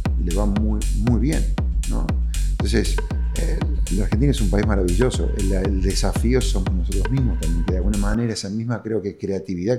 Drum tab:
HH |--o---o---o---o-|--o---o---o---o-|--o---o---o---o-|--o---o---o---o-|
SD |----------------|-------r--------|-------r--------|-------r--------|
BD |o---o---o---o---|o---o---o---o---|o---o---o---o---|o---o---o---o---|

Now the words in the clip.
le va muy, muy bien. ¿no? Entonces, la Argentina es un país maravilloso. El, desafío somos nosotros mismos también, que de alguna manera esa misma, creo que creatividad